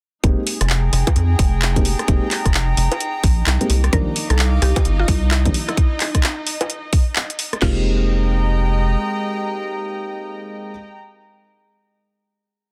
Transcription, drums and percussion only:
0.24 kick, closed hi-hat
0.47 open hi-hat
0.61 cross-stick, closed hi-hat
0.70 clap
0.93 cross-stick, open hi-hat
1.07 kick, closed hi-hat, high bongo
1.16 closed hi-hat
1.39 kick, open hi-hat
1.62 clap
1.76 kick, closed hi-hat
1.85 open hi-hat
1.99 cross-stick, closed hi-hat
2.08 kick, closed hi-hat
2.31 clap, open hi-hat
2.46 kick, cross-stick, closed hi-hat
2.54 clap
2.77 open hi-hat
2.92 closed hi-hat, high bongo
3.00 closed hi-hat
3.24 kick, open hi-hat
3.47 clap
3.61 closed hi-hat
3.70 open hi-hat
3.84 cross-stick, closed hi-hat
3.93 kick, closed hi-hat
4.16 open hi-hat
4.30 cross-stick, closed hi-hat
4.39 clap
4.62 cross-stick, open hi-hat
4.76 kick, closed hi-hat, high bongo
4.85 closed hi-hat
5.08 kick, open hi-hat
5.31 clap
5.45 kick, closed hi-hat
5.54 open hi-hat
5.69 cross-stick, closed hi-hat
5.77 kick, closed hi-hat
6.00 clap, open hi-hat
6.15 kick, cross-stick, closed hi-hat
6.23 clap
6.47 open hi-hat
6.61 closed hi-hat, high bongo
6.70 closed hi-hat
6.93 kick, open hi-hat
7.16 clap
7.30 closed hi-hat
7.39 open hi-hat
7.53 cross-stick, closed hi-hat
7.62 kick, snare, crash

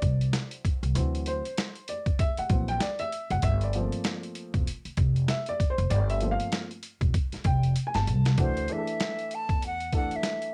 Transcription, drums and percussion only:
0.02 kick, closed hi-hat
0.21 closed hi-hat
0.33 snare, closed hi-hat
0.51 closed hi-hat
0.65 kick, closed hi-hat
0.83 closed hi-hat
0.95 closed hi-hat
1.15 closed hi-hat
1.26 closed hi-hat
1.45 closed hi-hat
1.57 snare, closed hi-hat
1.75 closed hi-hat
1.88 closed hi-hat
2.06 kick, closed hi-hat
2.19 kick, closed hi-hat
2.37 closed hi-hat
2.49 kick, closed hi-hat
2.68 closed hi-hat
2.80 snare, closed hi-hat
2.99 closed hi-hat
3.12 closed hi-hat
3.30 closed hi-hat
3.42 kick, closed hi-hat
3.61 closed hi-hat
3.73 closed hi-hat
3.92 closed hi-hat
4.04 snare, closed hi-hat
4.23 closed hi-hat
4.35 closed hi-hat
4.54 kick, closed hi-hat
4.67 closed hi-hat
4.85 closed hi-hat
4.97 kick, closed hi-hat
5.16 closed hi-hat
5.28 snare, closed hi-hat
5.46 closed hi-hat
5.60 kick, closed hi-hat
5.78 closed hi-hat
5.90 closed hi-hat
6.10 closed hi-hat
6.21 closed hi-hat
6.40 closed hi-hat
6.52 snare, closed hi-hat
6.71 closed hi-hat
6.83 closed hi-hat
7.01 kick, closed hi-hat
7.14 kick, closed hi-hat
7.32 snare, closed hi-hat
7.44 kick, closed hi-hat
7.63 closed hi-hat
7.76 closed hi-hat
7.94 snare, closed hi-hat
8.07 closed hi-hat
8.25 snare, closed hi-hat
8.38 kick, closed hi-hat
8.57 closed hi-hat
8.68 closed hi-hat
8.87 closed hi-hat
9.00 snare, closed hi-hat
9.19 closed hi-hat
9.31 closed hi-hat
9.49 kick, closed hi-hat
9.62 closed hi-hat
9.80 closed hi-hat
9.92 kick, closed hi-hat
10.11 closed hi-hat
10.23 snare, closed hi-hat
10.42 closed hi-hat

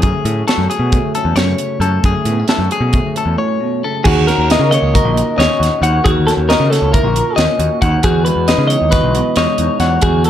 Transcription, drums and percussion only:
0.02 kick, closed hi-hat
0.25 closed hi-hat
0.48 snare, closed hi-hat
0.71 closed hi-hat
0.92 kick, closed hi-hat
1.15 closed hi-hat
1.36 snare, closed hi-hat
1.58 closed hi-hat
1.82 closed hi-hat
2.04 kick, closed hi-hat
2.25 closed hi-hat
2.48 snare, closed hi-hat
2.71 closed hi-hat
2.93 kick, closed hi-hat
3.16 closed hi-hat
4.05 kick, crash
4.28 snare, closed hi-hat
4.50 snare, closed hi-hat
4.72 closed hi-hat
4.95 kick, closed hi-hat
5.17 closed hi-hat
5.40 snare, closed hi-hat
5.63 snare, closed hi-hat
5.83 closed hi-hat
6.06 kick, closed hi-hat
6.28 snare, closed hi-hat
6.50 snare, closed hi-hat
6.73 snare, closed hi-hat
6.94 kick, closed hi-hat
7.16 closed hi-hat
7.38 snare, closed hi-hat
7.60 closed hi-hat
7.82 kick, closed hi-hat
8.03 kick, closed hi-hat
8.26 closed hi-hat
8.48 snare, closed hi-hat
8.70 closed hi-hat
8.92 kick, snare, closed hi-hat
9.15 closed hi-hat
9.36 snare, closed hi-hat
9.58 closed hi-hat
9.80 snare, closed hi-hat
10.01 kick, closed hi-hat
10.24 closed hi-hat

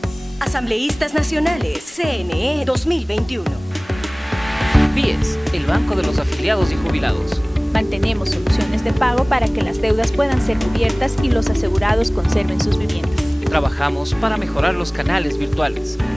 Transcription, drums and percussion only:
0.04 kick, crash
0.46 kick
0.89 kick, snare
1.18 kick
1.46 snare
1.61 kick
1.75 cross-stick, snare
2.32 kick
2.75 kick
3.18 kick
3.46 kick
3.75 snare
3.90 kick
4.04 cross-stick, snare
4.32 kick
4.61 kick
5.04 kick
5.47 kick, snare
5.75 kick
6.04 snare
6.18 kick
6.32 cross-stick, snare
6.89 kick
7.32 kick
7.75 kick
8.03 kick
8.32 snare
8.47 kick
8.61 cross-stick, snare
8.89 kick
9.18 kick, closed hi-hat
9.47 closed hi-hat
9.61 kick
9.75 closed hi-hat
10.04 kick, snare, closed hi-hat
10.32 kick, closed hi-hat
10.47 closed hi-hat
10.61 snare, closed hi-hat
10.75 kick
10.89 cross-stick, snare, closed hi-hat
11.04 closed hi-hat
11.18 closed hi-hat
11.46 kick, closed hi-hat
11.75 closed hi-hat
11.89 kick
12.04 closed hi-hat
12.32 kick, closed hi-hat
12.60 kick, closed hi-hat
12.75 closed hi-hat
12.89 snare, closed hi-hat
13.04 kick
13.18 cross-stick, snare, closed hi-hat
13.32 closed hi-hat
13.46 kick, closed hi-hat

